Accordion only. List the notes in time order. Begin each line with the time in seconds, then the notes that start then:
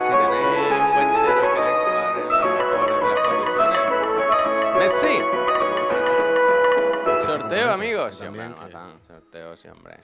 0.00 F#4
0.13 C#5
0.28 B4
0.42 B4
0.58 A4
0.70 G#4
0.93 G#4
1.14 A4
1.27 B4
1.43 C#5
1.57 D#5
2.32 E5
2.40 D#5
2.45 C#5
2.59 B4
2.71 C#5
2.87 C#5
3.02 B4
3.16 D#5
3.29 C#5
3.45 B4
3.59 E5
3.75 C#5
3.91 B4
4.00 G#4
4.04 A4
4.19 C#5
4.30 D#5 E5
4.48 C#5
4.64 E5
4.76 C#5
4.93 B4
5.05 C#5
5.21 C#5
5.34 B4
5.49 D#5
5.63 C#5
5.93 B4
7.06 E5